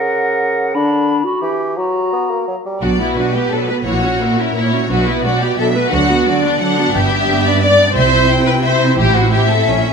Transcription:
Already playing: C#3 A#4 F#5
0.74 D3 D4 B5
1.25 F#4
1.42 E3 G4
1.77 F#3 F#4 A#5
2.13 B3
2.30 A#3
2.48 F#3
2.66 G3
2.82 B1 B2 F#3 D4 F#4 D5
2.99 B3 E4 F#4
3.16 B2 F#3 D4 F#4 B4
3.34 B3 F#4 G4
3.51 B2 F#3 D4 A4
3.69 B3 F#4 B4
3.86 A#1 A#2 A#3 E4 F#4 C#5
4.04 C#4 F#4
4.20 A#2 A#3 E4 A#4
4.37 C#4 E4 F#4
4.55 A#2 A#3 E4 C#5
4.72 C#4 F#4
4.89 B1 B2 F#3 D4 F#4 B4
5.07 B3 E4 F#4
5.24 B2 F#3 D4 F#4 D5
5.41 B3 F#4 G4
5.58 B2 F#3 D4 A4 E5
5.75 B3 F#4 B4
5.92 D2 D3 F#3 D4 F#4 F#5
6.09 B3 F#4
6.27 D3 F#3 D4 D5
6.43 B3 D4 F#4
6.60 D3 F#3 D4 F#5
6.78 B3 F#4
6.94 G1 G2 B3 D4 G4 E5
7.45 D5
7.62 D5
7.95 C2 C3 C4 E4 C5 E5
8.31 G5
8.46 B4
8.64 C5 E5
8.98 A1 A2 G4 C5
9.16 F#4
9.31 G4 E5
9.49 A4
9.67 A#1 A#2 C#4

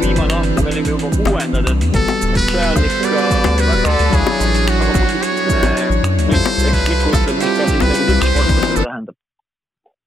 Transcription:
Already playing: E3 C4 D4 B4
0.03 G1, shaker
0.16 kick, closed hi-hat, shaker
0.30 finger snap, closed hi-hat, shaker
0.43 closed hi-hat, shaker
0.57 G1, kick, high bongo, low woodblock, shaker
0.71 closed hi-hat, shaker
0.85 kick, closed hi-hat, shaker
0.99 closed hi-hat, shaker
1.12 kick, shaker
1.25 G1, closed hi-hat, high bongo, low woodblock, shaker
1.40 closed hi-hat, shaker
1.53 G1, shaker
1.66 C2, finger snap, shaker
1.80 E2, closed hi-hat, shaker
1.92 G1 G3 B3 F#4 A4, kick, closed hi-hat, shaker
1.96 A4
2.08 high bongo, shaker
2.22 D1, shaker
2.35 B4, kick, closed hi-hat, shaker
2.48 finger snap, closed hi-hat, shaker
2.63 closed hi-hat, shaker
2.76 D2 C5, kick, high bongo, low woodblock, shaker
2.90 closed hi-hat, shaker
3.00 G3 B3 F#4, closed hi-hat, shaker
3.05 B4 D5
3.18 shaker
3.30 kick, shaker
3.44 D2, closed hi-hat, high bongo, shaker
3.58 B4, closed hi-hat, shaker
3.72 D1, shaker
3.85 D2 A4, finger snap, shaker
3.99 D2, closed hi-hat, shaker
4.10 D2 F#3 D4 E4, kick, closed hi-hat, shaker
4.14 G#4 C#5
4.27 high bongo, shaker
4.40 A1, shaker
4.54 closed hi-hat, shaker
4.68 F#4, finger snap, closed hi-hat, shaker
4.82 closed hi-hat, shaker
4.94 A1, kick, high bongo, shaker
5.09 closed hi-hat, shaker
5.23 C#5, closed hi-hat, shaker
5.37 shaker
5.46 F#3 D4 E4, kick, shaker
5.51 C#5
5.63 A1, closed hi-hat, high bongo, shaker
5.77 closed hi-hat, shaker
5.89 A1, shaker
6.03 F#2, finger snap, shaker
6.17 D2, closed hi-hat, shaker
6.28 F2 G3 E4 F4, kick, closed hi-hat
6.32 A4 C5, shaker
6.45 high bongo, shaker
6.57 C2, shaker
6.73 B4, kick, closed hi-hat, shaker
6.86 finger snap, closed hi-hat, shaker
7.00 closed hi-hat, shaker
7.13 C2 A4, kick, high bongo, low woodblock, shaker
7.28 closed hi-hat, shaker
7.38 G3 E4 F4 G4, closed hi-hat, shaker
7.42 C4
7.55 shaker
7.68 kick, shaker
7.80 C2 B4, closed hi-hat, high bongo, shaker
7.94 closed hi-hat, shaker
8.08 C2, shaker
8.21 C2 C5, finger snap, shaker
8.35 C2, closed hi-hat, shaker
8.46 C2 E3 C4 D4, kick, closed hi-hat, shaker
8.51 B4
8.63 high bongo, shaker
8.76 G1 A4, shaker

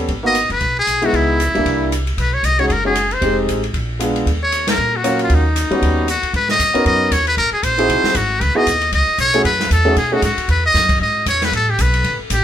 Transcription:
0.08 G#1, kick, ride
0.23 A#3 B3 D#4 F#4 D#5
0.35 hi-hat pedal, ride
0.50 F#1 B4, ride
0.60 B1, kick, ride
0.79 G#4
0.87 B1, hi-hat pedal, ride
1.02 G#3 B3 D#4 E4 F#4, ride
1.13 C#2 E4, kick, ride
1.40 hi-hat pedal, ride
1.48 D#2
1.55 B1 G3 A#3 D4 E4, ride
1.66 C2, kick, ride
1.92 hi-hat pedal, ride
2.07 ride
2.18 B1 B4, kick, ride
2.34 C#5
2.43 C2 D#5, hi-hat pedal, ride
2.59 G#3 C#4 D#4 F#4 C#5, ride
2.68 F#1 G#4, kick, ride
2.72 A#4
2.84 G#3 C#4 D#4 F#4 G#4
2.95 hi-hat pedal, ride
3.11 C5, ride
3.21 F1 G#3 C4 D#4 G4, kick, ride
3.47 A1, hi-hat pedal, ride
3.64 ride
3.74 A#1, kick, ride
3.99 G#3 B3 D4 F4, hi-hat pedal, ride
4.16 ride
4.26 D#2, kick, ride
4.43 C#5
4.52 hi-hat pedal, ride
4.67 A#4, snare, ride
4.77 A#2
4.96 F#4
5.04 F#3 A#3 C#4 F4, hi-hat pedal, ride
5.19 ride
5.23 F4
5.30 D#2, kick, ride
5.35 D#4
5.56 hi-hat pedal, ride
5.70 G3 B3 C#4 F#4, muted upright bass stroke, ride
5.82 D#2, kick, ride
6.08 F#4, hi-hat pedal, ride
6.22 muted upright bass stroke, ride
6.33 G#2 B4, kick, ride
6.49 D#5, snare
6.59 E2, kick, hi-hat pedal, ride
6.74 B3 C#4 D#4 F#4 A#4, muted upright bass stroke, ride
6.85 F#2 D#5, kick, ride
7.11 D#2 C#5, kick, hi-hat pedal, ride
7.27 B4, ride
7.37 G#1 A#4, kick, ride
7.51 G#4, muted upright bass stroke
7.63 A#1 C5, kick, hi-hat pedal, ride
7.78 C4 D#4 E4 F#4 G#4, ride
7.89 C2, kick, ride
8.03 muted upright bass stroke, snare
8.15 G#1 F#4, kick, hi-hat pedal, ride
8.41 C#2 B4, kick, ride
8.55 B3 D#4 E4 F#4 G#4 D#5, muted upright bass stroke
8.66 D#2, kick, hi-hat pedal, ride
8.81 ride
8.92 C#2 D#5, kick, ride
9.07 muted upright bass stroke
9.18 B1 C#5, kick, hi-hat pedal, ride
9.34 A3 C#4 E4 F#4 G#4, ride
9.45 F#2 B4, kick, ride
9.60 snare
9.71 E2 A4, kick, hi-hat pedal, ride
9.85 A3 C#4 D#4 F#4 G#4
9.96 B2 G#4, kick, ride
10.12 A3 C#4 D#4 F#4 G#4
10.22 G#2 F#4, kick, hi-hat pedal, ride
10.37 muted upright bass stroke, ride
10.48 E2 B4, kick, ride
10.66 D#5
10.74 F#2, kick, snare, hi-hat pedal, ride
10.89 kick, ride
11.00 G#2 D#5, kick
11.26 E2 C#5, kick, hi-hat pedal, ride
11.42 B4, snare, ride
11.52 A1 A4, kick, ride
11.70 G4
11.78 B1 B4, kick, hi-hat pedal, ride
11.94 ride
12.04 G1, kick, ride
12.19 muted upright bass stroke
12.30 A1 G4, kick, hi-hat pedal, ride

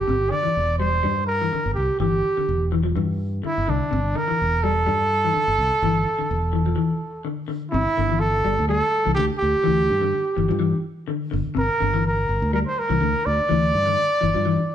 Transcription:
Already playing: G4
0.08 G1 C3
0.30 D3 D5
0.43 E3, muted fingered electric bass stroke
0.57 E1
0.78 G3 C5
1.03 G2 G3
1.26 A#4
1.41 E3
1.53 D3, muted fingered electric bass stroke
1.66 G1
1.74 C2 G4
2.00 G1 E3 G4
2.37 D3, muted fingered electric bass stroke
2.49 E1
2.72 E3
2.83 F3
2.96 G2 E3
3.43 D3 E4, muted fingered electric bass stroke
3.58 G1
3.67 C2 D3 D4
3.91 G1 C3
4.15 D3 A#4
4.28 E3, muted fingered electric bass stroke
4.42 E1
4.63 G3 A4
4.86 G2 G3
5.25 E3
5.34 D3, muted fingered electric bass stroke
5.48 G1
5.58 C2
5.82 G1 E3
6.19 D3, muted fingered electric bass stroke
6.31 E1
6.53 E3
6.66 F3
6.76 E3
7.25 D3
7.48 D3
7.71 G1 C3 E4
7.97 G1 D3
8.10 E3
8.20 A4
8.45 G1 G3
8.59 D2
8.68 G3 A4
9.05 C2 E3
9.15 D2 D3 G4
9.37 G4
9.42 D2
9.64 D2 E3
9.90 G2
10.01 D3
10.37 G1 E3
10.49 G2 F3
10.60 E3
11.08 D3
11.31 G1 D3
11.47 muted fingered electric bass stroke
11.55 G1 C3 A#4
11.80 G1 D3
11.94 E3
12.06 A#4
12.29 G1
12.42 D2
12.53 G3 A#4
12.67 C5
12.79 A#4
12.89 C2 E3
13.01 D2 D3
13.26 D2 D5
13.40 muted fingered electric bass stroke
13.49 D2 E3
13.74 G2
13.86 D3
14.21 G1 E3
14.34 G2 F3
14.46 E3

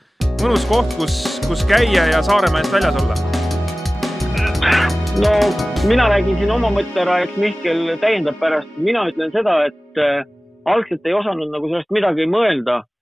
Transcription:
0.20 B1 B3 F#4 G#4 C#5 D#5, kick, closed hi-hat
0.39 closed hi-hat, tambourine, high conga
0.46 B3 F#4 G#4 C#5
0.51 F#5
0.56 snare, closed hi-hat
0.65 tambourine
0.73 D#5, closed hi-hat, tambourine, muted conga
0.91 cross-stick, closed hi-hat
1.00 tambourine
1.08 kick, closed hi-hat, tambourine
1.18 muted conga
1.25 snare, closed hi-hat
1.42 F#1 D#5, closed hi-hat, tambourine, high conga
1.59 B1 B3 F#4 G#4 C#5 D#5, kick, closed hi-hat
1.69 cross-stick
1.77 kick, closed hi-hat, tambourine, high conga
1.84 B3 F#4 G#4 C#5 G#5
1.89 D#5
1.95 snare, closed hi-hat
2.04 tambourine
2.12 F#5, closed hi-hat, tambourine, muted conga
2.29 closed hi-hat
2.39 tambourine
2.44 B3 F#4 G#4 C#5, kick, closed hi-hat, tambourine
2.49 D#5
2.56 cross-stick, muted conga, high conga
2.64 snare, closed hi-hat
2.81 B1 F#5, closed hi-hat, tambourine, muted conga, high conga
2.91 F#5
2.98 E2 E3 F#3 G#3 E4 G#4 D#5 F#5, kick, closed hi-hat
3.15 closed hi-hat, tambourine, high conga
3.23 E3 E4 G#4 D#5
3.28 G#5
3.34 snare, closed hi-hat
3.43 tambourine
3.51 closed hi-hat, tambourine, muted conga
3.68 cross-stick, closed hi-hat
3.78 tambourine
3.86 kick, closed hi-hat, tambourine
3.95 muted conga
4.03 snare, closed hi-hat
4.20 B1, closed hi-hat, tambourine, high conga
4.37 E2 E3 E4 G#4 D#5 F#5, kick, closed hi-hat
4.47 cross-stick, tambourine
4.55 kick, closed hi-hat, tambourine, high conga
4.62 E3 E4 G#4 D#5
4.67 F#5
4.72 snare, closed hi-hat
4.82 tambourine
4.90 closed hi-hat, tambourine, muted conga
5.07 B1, closed hi-hat
5.16 tambourine
5.23 E3 E4 G#4 D#5 F#5, kick, closed hi-hat, tambourine
5.33 B1, cross-stick, muted conga, high conga
5.42 snare, closed hi-hat
5.51 closed hi-hat, tambourine
5.58 E3 E4 G#4 D#5 F#5, closed hi-hat, tambourine, muted conga, high conga
5.73 B1 G#3 B3 C#4 D#4 F#4 G#4, snare, floor tom, open hi-hat
5.78 C#5 D#5

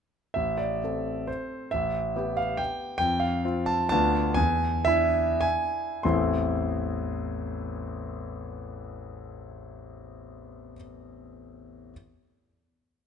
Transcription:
0.34 A1 E5
0.58 D5
0.84 C4 A4
1.27 C5
1.71 A1 E5
2.16 B3 G4
2.37 F5
2.57 G5
2.98 F2 G5
3.20 F5
3.45 C4 F4
3.66 A5
3.89 D2 B3 D4 F4 A5
4.34 E2 G#5
4.85 D4 E4 E5
5.41 G#5
6.03 A1 E2 E3 A3 C4 E4 C6

